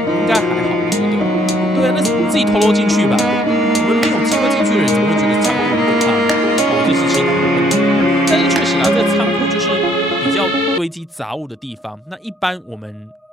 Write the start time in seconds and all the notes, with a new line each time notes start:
Already playing: D#3 D#4 F#4 A#4 F5 F#5, riser
0.06 F3 D#4
0.35 F#4 A#4, closed hi-hat
0.50 F4
0.64 D#4
0.78 F4
0.91 G#3 D#4 A#4, closed hi-hat
1.20 F#3 D#4 A#4
1.34 F4
1.49 F#4, closed hi-hat
1.63 F4
1.77 D#4
2.05 A#3 A#4, closed hi-hat
2.19 F4
2.33 G#3 D#4
2.48 G#4
2.62 D#4 A#4, closed hi-hat
2.71 G#4
2.78 A#4
2.90 D#4 D#5
3.04 G#4
3.18 B3 D#5, closed hi-hat
3.32 G#4
3.46 A#3 D#4
3.75 A#4 D#5, closed hi-hat
3.89 G#4
4.03 D#4, finger snap
4.18 G#4
4.32 C#4 D#4 D#5, closed hi-hat
4.36 D#5
4.59 G#3 D#4 D#5
4.74 G#4
4.88 A#4, closed hi-hat
5.02 G#4
5.16 D#4
5.44 B3 D#5, closed hi-hat
5.59 G#4
5.73 A#3 D#4
5.87 G#4
6.01 D#4 A#4, closed hi-hat
6.29 D#4 D#5, finger snap
6.43 G#4
6.58 C#4 D#5, closed hi-hat
6.72 G#4
6.85 C#3 F3 C#4
7.09 C#4
7.14 G#4 C#5, closed hi-hat
7.28 F4
7.43 C#4
7.56 F4
7.71 G#3 C#4 C#5, closed hi-hat
7.75 F5
7.99 F3 C#4 C#5
8.13 F4
8.27 G#4, closed hi-hat
8.42 F4
8.56 C#4, finger snap
8.84 G#3 C#5, closed hi-hat
8.98 F4
9.27 F4
9.41 C#4
9.69 C#5
9.83 F4
10.11 F4
10.25 C#4
10.54 C#4
10.68 C#4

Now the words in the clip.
应该还好，我觉得。对啊，那你自己偷偷进去吧。我们没有机会进去的人，怎么会觉得仓库很可怕呢？哦，这十七题有问题。但是确实啦，这个仓库就是比较堆积杂物的地方，那一般我们